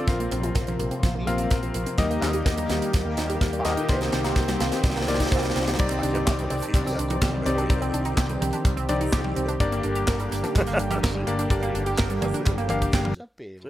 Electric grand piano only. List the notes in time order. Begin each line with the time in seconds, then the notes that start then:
0.08 C4 F4 A#4 F5
1.27 C4 F4 A#4 F5
1.98 A#3 D#4 G4 D#5
3.65 A#3 D#4 G4 D#5
3.89 A#3 D#4 G4 C5
5.08 A#3 D#4 G4 D5
5.79 C4 D#4 G4 D5
7.46 C4 D#4 G4 D5
7.70 C4 D#4 G4 D5
8.89 C4 D#4 G4 D5
9.60 A#3 D4 G4 D5
11.27 A#3 D4 G4 D5
11.51 A#3 D4 G4 D5
12.70 A#3 D4 G4 F5